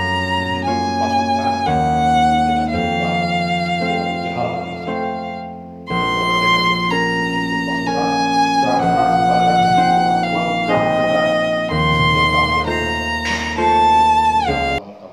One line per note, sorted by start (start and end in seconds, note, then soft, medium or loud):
0.00 1.73 F#2 medium
0.00 0.66 F4 soft
0.00 1.73 F5 soft
0.00 0.64 A#5 medium
0.65 1.66 A#3 soft
0.65 1.73 F4 soft
0.65 1.67 C#5 soft
0.65 1.68 G#5 medium
1.66 2.78 D#2 soft
1.66 2.78 A#3 soft
1.66 2.78 D#4 soft
1.66 2.78 C#5 soft
1.66 2.71 F#5 medium
2.72 5.94 F2 soft
2.72 5.33 F5 medium
3.80 4.86 A3 soft
3.80 4.86 C4 soft
3.80 4.86 C5 soft
4.87 5.94 A3 soft
4.87 5.94 C4 soft
4.87 5.95 C5 soft
5.88 8.81 A#1 medium
5.88 6.92 C6 medium
6.90 7.86 C#4 soft
6.90 7.86 A#4 soft
6.90 7.87 A#5 medium
7.86 8.86 C#4 soft
7.86 8.86 A#4 soft
7.86 8.81 G#5 medium
8.82 11.74 A#1 medium
8.82 10.24 F#5 medium
9.77 10.67 C4 soft
9.77 10.68 D#4 soft
9.77 10.68 C5 soft
10.23 10.71 F5 medium
10.68 14.50 C4 soft
10.68 14.50 D#4 soft
10.68 12.66 C5 soft
10.68 11.70 D#5 medium
11.71 14.51 D#2 medium
11.71 12.64 C6 medium
12.66 13.56 A3 soft
12.66 13.56 F4 soft
12.66 13.57 C5 soft
12.66 13.55 A#5 medium
13.57 14.51 A3 soft
13.57 14.78 F4 soft
13.57 14.51 C5 soft
13.57 14.49 A5 medium
14.48 14.78 C#2 medium
14.48 14.78 F5 medium